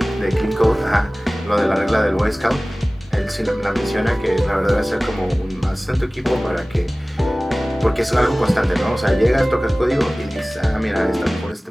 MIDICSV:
0, 0, Header, 1, 5, 480
1, 0, Start_track
1, 0, Key_signature, 0, "major"
1, 0, Tempo, 625000
1, 486, Time_signature, 4, 2, 24, 8
1, 8847, End_track
2, 0, Start_track
2, 0, Title_t, "Nylon-string guitar"
2, 0, Program_c, 0, 24
2, 0, Note_on_c, 0, 67, 90
2, 233, Note_off_c, 0, 67, 0
2, 264, Note_on_c, 0, 69, 86
2, 502, Note_off_c, 0, 69, 0
2, 505, Note_on_c, 0, 71, 83
2, 1905, Note_off_c, 0, 71, 0
2, 2438, Note_on_c, 0, 74, 102
2, 2662, Note_off_c, 0, 74, 0
2, 2665, Note_on_c, 0, 71, 81
2, 2847, Note_on_c, 0, 66, 59
2, 2859, Note_off_c, 0, 71, 0
2, 2888, Note_off_c, 0, 66, 0
2, 2911, Note_on_c, 0, 67, 90
2, 3145, Note_off_c, 0, 67, 0
2, 3150, Note_on_c, 0, 71, 88
2, 3284, Note_off_c, 0, 71, 0
2, 3287, Note_on_c, 0, 69, 75
2, 3382, Note_off_c, 0, 69, 0
2, 3382, Note_on_c, 0, 71, 87
2, 5774, Note_off_c, 0, 71, 0
2, 6263, Note_on_c, 0, 69, 89
2, 6501, Note_off_c, 0, 69, 0
2, 6504, Note_on_c, 0, 71, 82
2, 6742, Note_off_c, 0, 71, 0
2, 6747, Note_on_c, 0, 72, 89
2, 6960, Note_off_c, 0, 72, 0
2, 6985, Note_on_c, 0, 74, 97
2, 7219, Note_off_c, 0, 74, 0
2, 7222, Note_on_c, 0, 72, 96
2, 7608, Note_off_c, 0, 72, 0
2, 7611, Note_on_c, 0, 76, 100
2, 7945, Note_off_c, 0, 76, 0
2, 7953, Note_on_c, 0, 74, 102
2, 8847, Note_off_c, 0, 74, 0
2, 8847, End_track
3, 0, Start_track
3, 0, Title_t, "Grand piano"
3, 0, Program_c, 1, 0
3, 484, Note_on_c, 1, 60, 59
3, 490, Note_on_c, 1, 62, 62
3, 495, Note_on_c, 1, 64, 55
3, 498, Note_on_c, 1, 67, 60
3, 501, Note_on_c, 1, 69, 75
3, 669, Note_off_c, 1, 60, 0
3, 672, Note_off_c, 1, 62, 0
3, 675, Note_off_c, 1, 64, 0
3, 676, Note_off_c, 1, 67, 0
3, 677, Note_off_c, 1, 69, 0
3, 1201, Note_on_c, 1, 60, 75
3, 1207, Note_on_c, 1, 62, 60
3, 1210, Note_on_c, 1, 64, 64
3, 1215, Note_on_c, 1, 67, 66
3, 1220, Note_on_c, 1, 73, 62
3, 1268, Note_on_c, 1, 74, 78
3, 1274, Note_off_c, 1, 73, 0
3, 1886, Note_off_c, 1, 60, 0
3, 1889, Note_off_c, 1, 62, 0
3, 1890, Note_off_c, 1, 64, 0
3, 1893, Note_off_c, 1, 67, 0
3, 1920, Note_off_c, 1, 74, 0
3, 2879, Note_on_c, 1, 57, 70
3, 2879, Note_on_c, 1, 62, 59
3, 2886, Note_on_c, 1, 65, 64
3, 2891, Note_on_c, 1, 67, 66
3, 2895, Note_on_c, 1, 71, 80
3, 3240, Note_off_c, 1, 57, 0
3, 3240, Note_off_c, 1, 62, 0
3, 3243, Note_off_c, 1, 65, 0
3, 3245, Note_off_c, 1, 67, 0
3, 3247, Note_off_c, 1, 71, 0
3, 3600, Note_on_c, 1, 57, 68
3, 3602, Note_on_c, 1, 62, 66
3, 3609, Note_on_c, 1, 65, 64
3, 3613, Note_on_c, 1, 67, 63
3, 3618, Note_on_c, 1, 71, 72
3, 3787, Note_off_c, 1, 57, 0
3, 3788, Note_off_c, 1, 62, 0
3, 3791, Note_off_c, 1, 65, 0
3, 3793, Note_off_c, 1, 67, 0
3, 3796, Note_off_c, 1, 71, 0
3, 4797, Note_on_c, 1, 57, 78
3, 4800, Note_on_c, 1, 62, 67
3, 4807, Note_on_c, 1, 65, 69
3, 4809, Note_on_c, 1, 67, 72
3, 4814, Note_on_c, 1, 71, 80
3, 4985, Note_off_c, 1, 57, 0
3, 4987, Note_off_c, 1, 62, 0
3, 4990, Note_off_c, 1, 65, 0
3, 4991, Note_off_c, 1, 67, 0
3, 4994, Note_off_c, 1, 71, 0
3, 5511, Note_on_c, 1, 60, 83
3, 5520, Note_on_c, 1, 62, 72
3, 5521, Note_on_c, 1, 81, 65
3, 5523, Note_on_c, 1, 64, 80
3, 5527, Note_on_c, 1, 67, 71
3, 5529, Note_on_c, 1, 70, 69
3, 5580, Note_on_c, 1, 71, 91
3, 5588, Note_off_c, 1, 70, 0
3, 5660, Note_off_c, 1, 81, 0
3, 5670, Note_on_c, 1, 79, 65
3, 5746, Note_off_c, 1, 60, 0
3, 5748, Note_off_c, 1, 62, 0
3, 5753, Note_off_c, 1, 64, 0
3, 5756, Note_off_c, 1, 67, 0
3, 5757, Note_on_c, 1, 60, 77
3, 5758, Note_off_c, 1, 79, 0
3, 5759, Note_off_c, 1, 71, 0
3, 5760, Note_on_c, 1, 62, 64
3, 5763, Note_on_c, 1, 76, 72
3, 5764, Note_on_c, 1, 64, 68
3, 5768, Note_on_c, 1, 67, 65
3, 5771, Note_on_c, 1, 71, 83
3, 5988, Note_off_c, 1, 76, 0
3, 6000, Note_on_c, 1, 76, 72
3, 6060, Note_off_c, 1, 60, 0
3, 6062, Note_off_c, 1, 62, 0
3, 6064, Note_off_c, 1, 64, 0
3, 6065, Note_off_c, 1, 67, 0
3, 6067, Note_off_c, 1, 71, 0
3, 6226, Note_off_c, 1, 76, 0
3, 6240, Note_on_c, 1, 60, 58
3, 6245, Note_on_c, 1, 62, 54
3, 6250, Note_on_c, 1, 64, 55
3, 6251, Note_on_c, 1, 67, 54
3, 6257, Note_on_c, 1, 69, 67
3, 6600, Note_off_c, 1, 60, 0
3, 6602, Note_off_c, 1, 62, 0
3, 6605, Note_off_c, 1, 64, 0
3, 6606, Note_off_c, 1, 67, 0
3, 6609, Note_off_c, 1, 69, 0
3, 6959, Note_on_c, 1, 60, 60
3, 6963, Note_on_c, 1, 62, 55
3, 6968, Note_on_c, 1, 64, 54
3, 6973, Note_on_c, 1, 67, 56
3, 6977, Note_on_c, 1, 72, 64
3, 7645, Note_off_c, 1, 60, 0
3, 7647, Note_off_c, 1, 62, 0
3, 7650, Note_off_c, 1, 64, 0
3, 7652, Note_off_c, 1, 67, 0
3, 7654, Note_off_c, 1, 72, 0
3, 8401, Note_on_c, 1, 60, 73
3, 8403, Note_on_c, 1, 62, 65
3, 8408, Note_on_c, 1, 64, 73
3, 8413, Note_on_c, 1, 65, 68
3, 8413, Note_on_c, 1, 69, 83
3, 8587, Note_off_c, 1, 60, 0
3, 8588, Note_off_c, 1, 62, 0
3, 8591, Note_off_c, 1, 64, 0
3, 8593, Note_off_c, 1, 65, 0
3, 8593, Note_off_c, 1, 69, 0
3, 8847, End_track
4, 0, Start_track
4, 0, Title_t, "Fingered electric bass"
4, 0, Program_c, 2, 33
4, 7, Note_on_c, 2, 35, 92
4, 462, Note_off_c, 2, 35, 0
4, 487, Note_on_c, 2, 36, 90
4, 942, Note_off_c, 2, 36, 0
4, 973, Note_on_c, 2, 40, 90
4, 1426, Note_off_c, 2, 40, 0
4, 1449, Note_on_c, 2, 38, 87
4, 1903, Note_off_c, 2, 38, 0
4, 1923, Note_on_c, 2, 30, 93
4, 2380, Note_off_c, 2, 30, 0
4, 2406, Note_on_c, 2, 31, 100
4, 2862, Note_off_c, 2, 31, 0
4, 2883, Note_on_c, 2, 35, 83
4, 3340, Note_off_c, 2, 35, 0
4, 3366, Note_on_c, 2, 38, 81
4, 3822, Note_off_c, 2, 38, 0
4, 3839, Note_on_c, 2, 30, 87
4, 4298, Note_off_c, 2, 30, 0
4, 4320, Note_on_c, 2, 31, 103
4, 4779, Note_off_c, 2, 31, 0
4, 4800, Note_on_c, 2, 35, 88
4, 5259, Note_off_c, 2, 35, 0
4, 5282, Note_on_c, 2, 38, 82
4, 5740, Note_off_c, 2, 38, 0
4, 5764, Note_on_c, 2, 36, 96
4, 6221, Note_off_c, 2, 36, 0
4, 6243, Note_on_c, 2, 36, 102
4, 6700, Note_off_c, 2, 36, 0
4, 6728, Note_on_c, 2, 38, 80
4, 7183, Note_off_c, 2, 38, 0
4, 7206, Note_on_c, 2, 36, 84
4, 7662, Note_off_c, 2, 36, 0
4, 7686, Note_on_c, 2, 38, 79
4, 8142, Note_off_c, 2, 38, 0
4, 8167, Note_on_c, 2, 38, 92
4, 8622, Note_off_c, 2, 38, 0
4, 8644, Note_on_c, 2, 40, 83
4, 8847, Note_off_c, 2, 40, 0
4, 8847, End_track
5, 0, Start_track
5, 0, Title_t, "Drums"
5, 6, Note_on_c, 9, 42, 95
5, 7, Note_on_c, 9, 38, 106
5, 83, Note_off_c, 9, 42, 0
5, 84, Note_off_c, 9, 38, 0
5, 236, Note_on_c, 9, 42, 77
5, 253, Note_on_c, 9, 36, 87
5, 312, Note_off_c, 9, 42, 0
5, 330, Note_off_c, 9, 36, 0
5, 394, Note_on_c, 9, 42, 51
5, 470, Note_off_c, 9, 42, 0
5, 488, Note_on_c, 9, 36, 109
5, 489, Note_on_c, 9, 42, 86
5, 565, Note_off_c, 9, 36, 0
5, 566, Note_off_c, 9, 42, 0
5, 722, Note_on_c, 9, 36, 88
5, 734, Note_on_c, 9, 42, 61
5, 799, Note_off_c, 9, 36, 0
5, 810, Note_off_c, 9, 42, 0
5, 877, Note_on_c, 9, 42, 53
5, 954, Note_off_c, 9, 42, 0
5, 971, Note_on_c, 9, 38, 96
5, 973, Note_on_c, 9, 42, 83
5, 1048, Note_off_c, 9, 38, 0
5, 1050, Note_off_c, 9, 42, 0
5, 1211, Note_on_c, 9, 42, 77
5, 1288, Note_off_c, 9, 42, 0
5, 1352, Note_on_c, 9, 42, 52
5, 1429, Note_off_c, 9, 42, 0
5, 1446, Note_on_c, 9, 42, 93
5, 1523, Note_off_c, 9, 42, 0
5, 1683, Note_on_c, 9, 42, 73
5, 1685, Note_on_c, 9, 36, 92
5, 1759, Note_off_c, 9, 42, 0
5, 1762, Note_off_c, 9, 36, 0
5, 1847, Note_on_c, 9, 42, 52
5, 1923, Note_off_c, 9, 42, 0
5, 1926, Note_on_c, 9, 42, 92
5, 1927, Note_on_c, 9, 38, 108
5, 2002, Note_off_c, 9, 42, 0
5, 2004, Note_off_c, 9, 38, 0
5, 2074, Note_on_c, 9, 38, 32
5, 2151, Note_off_c, 9, 38, 0
5, 2156, Note_on_c, 9, 42, 82
5, 2172, Note_on_c, 9, 36, 88
5, 2233, Note_off_c, 9, 42, 0
5, 2248, Note_off_c, 9, 36, 0
5, 2310, Note_on_c, 9, 42, 51
5, 2387, Note_off_c, 9, 42, 0
5, 2405, Note_on_c, 9, 36, 113
5, 2405, Note_on_c, 9, 42, 83
5, 2481, Note_off_c, 9, 42, 0
5, 2482, Note_off_c, 9, 36, 0
5, 2651, Note_on_c, 9, 42, 67
5, 2728, Note_off_c, 9, 42, 0
5, 2790, Note_on_c, 9, 42, 53
5, 2867, Note_off_c, 9, 42, 0
5, 2887, Note_on_c, 9, 38, 101
5, 2889, Note_on_c, 9, 42, 85
5, 2963, Note_off_c, 9, 38, 0
5, 2966, Note_off_c, 9, 42, 0
5, 3126, Note_on_c, 9, 42, 79
5, 3129, Note_on_c, 9, 36, 80
5, 3203, Note_off_c, 9, 42, 0
5, 3206, Note_off_c, 9, 36, 0
5, 3271, Note_on_c, 9, 42, 48
5, 3347, Note_off_c, 9, 42, 0
5, 3361, Note_on_c, 9, 42, 97
5, 3366, Note_on_c, 9, 36, 89
5, 3438, Note_off_c, 9, 42, 0
5, 3443, Note_off_c, 9, 36, 0
5, 3601, Note_on_c, 9, 42, 81
5, 3603, Note_on_c, 9, 36, 89
5, 3678, Note_off_c, 9, 42, 0
5, 3680, Note_off_c, 9, 36, 0
5, 3761, Note_on_c, 9, 42, 53
5, 3838, Note_off_c, 9, 42, 0
5, 3846, Note_on_c, 9, 42, 93
5, 3848, Note_on_c, 9, 38, 115
5, 3923, Note_off_c, 9, 42, 0
5, 3924, Note_off_c, 9, 38, 0
5, 4072, Note_on_c, 9, 42, 73
5, 4089, Note_on_c, 9, 36, 88
5, 4149, Note_off_c, 9, 42, 0
5, 4166, Note_off_c, 9, 36, 0
5, 4227, Note_on_c, 9, 42, 50
5, 4304, Note_off_c, 9, 42, 0
5, 4322, Note_on_c, 9, 36, 109
5, 4322, Note_on_c, 9, 42, 96
5, 4399, Note_off_c, 9, 36, 0
5, 4399, Note_off_c, 9, 42, 0
5, 4558, Note_on_c, 9, 36, 94
5, 4571, Note_on_c, 9, 42, 64
5, 4635, Note_off_c, 9, 36, 0
5, 4647, Note_off_c, 9, 42, 0
5, 4713, Note_on_c, 9, 42, 54
5, 4790, Note_off_c, 9, 42, 0
5, 4807, Note_on_c, 9, 38, 100
5, 4809, Note_on_c, 9, 42, 86
5, 4883, Note_off_c, 9, 38, 0
5, 4886, Note_off_c, 9, 42, 0
5, 4955, Note_on_c, 9, 42, 32
5, 5032, Note_off_c, 9, 42, 0
5, 5048, Note_on_c, 9, 42, 74
5, 5125, Note_off_c, 9, 42, 0
5, 5182, Note_on_c, 9, 36, 94
5, 5190, Note_on_c, 9, 42, 49
5, 5259, Note_off_c, 9, 36, 0
5, 5266, Note_off_c, 9, 42, 0
5, 5286, Note_on_c, 9, 42, 85
5, 5363, Note_off_c, 9, 42, 0
5, 5434, Note_on_c, 9, 42, 38
5, 5511, Note_off_c, 9, 42, 0
5, 5524, Note_on_c, 9, 36, 89
5, 5525, Note_on_c, 9, 42, 76
5, 5601, Note_off_c, 9, 36, 0
5, 5602, Note_off_c, 9, 42, 0
5, 5688, Note_on_c, 9, 42, 44
5, 5765, Note_off_c, 9, 42, 0
5, 5770, Note_on_c, 9, 42, 100
5, 5771, Note_on_c, 9, 38, 113
5, 5847, Note_off_c, 9, 42, 0
5, 5848, Note_off_c, 9, 38, 0
5, 5915, Note_on_c, 9, 42, 33
5, 5992, Note_off_c, 9, 42, 0
5, 5995, Note_on_c, 9, 42, 71
5, 6011, Note_on_c, 9, 36, 96
5, 6072, Note_off_c, 9, 42, 0
5, 6088, Note_off_c, 9, 36, 0
5, 6152, Note_on_c, 9, 42, 49
5, 6229, Note_off_c, 9, 42, 0
5, 6241, Note_on_c, 9, 49, 95
5, 6242, Note_on_c, 9, 42, 96
5, 6244, Note_on_c, 9, 36, 118
5, 6318, Note_off_c, 9, 49, 0
5, 6319, Note_off_c, 9, 42, 0
5, 6321, Note_off_c, 9, 36, 0
5, 6386, Note_on_c, 9, 42, 37
5, 6463, Note_off_c, 9, 42, 0
5, 6493, Note_on_c, 9, 42, 68
5, 6570, Note_off_c, 9, 42, 0
5, 6632, Note_on_c, 9, 42, 52
5, 6634, Note_on_c, 9, 38, 37
5, 6635, Note_on_c, 9, 36, 82
5, 6709, Note_off_c, 9, 42, 0
5, 6710, Note_off_c, 9, 38, 0
5, 6712, Note_off_c, 9, 36, 0
5, 6726, Note_on_c, 9, 38, 100
5, 6728, Note_on_c, 9, 42, 80
5, 6803, Note_off_c, 9, 38, 0
5, 6805, Note_off_c, 9, 42, 0
5, 6968, Note_on_c, 9, 42, 86
5, 6970, Note_on_c, 9, 36, 91
5, 7045, Note_off_c, 9, 42, 0
5, 7047, Note_off_c, 9, 36, 0
5, 7104, Note_on_c, 9, 36, 95
5, 7112, Note_on_c, 9, 42, 53
5, 7180, Note_off_c, 9, 36, 0
5, 7188, Note_off_c, 9, 42, 0
5, 7205, Note_on_c, 9, 42, 91
5, 7282, Note_off_c, 9, 42, 0
5, 7444, Note_on_c, 9, 42, 75
5, 7445, Note_on_c, 9, 36, 83
5, 7520, Note_off_c, 9, 42, 0
5, 7522, Note_off_c, 9, 36, 0
5, 7604, Note_on_c, 9, 42, 47
5, 7680, Note_off_c, 9, 42, 0
5, 7685, Note_on_c, 9, 42, 98
5, 7686, Note_on_c, 9, 38, 103
5, 7762, Note_off_c, 9, 42, 0
5, 7763, Note_off_c, 9, 38, 0
5, 7836, Note_on_c, 9, 42, 35
5, 7912, Note_off_c, 9, 42, 0
5, 7916, Note_on_c, 9, 42, 78
5, 7993, Note_off_c, 9, 42, 0
5, 8073, Note_on_c, 9, 42, 56
5, 8150, Note_off_c, 9, 42, 0
5, 8167, Note_on_c, 9, 36, 111
5, 8168, Note_on_c, 9, 42, 101
5, 8244, Note_off_c, 9, 36, 0
5, 8245, Note_off_c, 9, 42, 0
5, 8311, Note_on_c, 9, 42, 34
5, 8387, Note_off_c, 9, 42, 0
5, 8417, Note_on_c, 9, 42, 65
5, 8494, Note_off_c, 9, 42, 0
5, 8559, Note_on_c, 9, 42, 51
5, 8560, Note_on_c, 9, 38, 35
5, 8635, Note_off_c, 9, 42, 0
5, 8637, Note_off_c, 9, 38, 0
5, 8651, Note_on_c, 9, 38, 101
5, 8653, Note_on_c, 9, 42, 88
5, 8727, Note_off_c, 9, 38, 0
5, 8730, Note_off_c, 9, 42, 0
5, 8847, End_track
0, 0, End_of_file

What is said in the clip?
de Clean Code, ajá, lo de la regla del Boy Scout. Él sí la, la menciona que la verdad debe ser como un más en tu equipo para que. Porque es algo constante, ¿no? O sea, llegas, tocas el código y dices, ah, mira, esta, a lo mejor este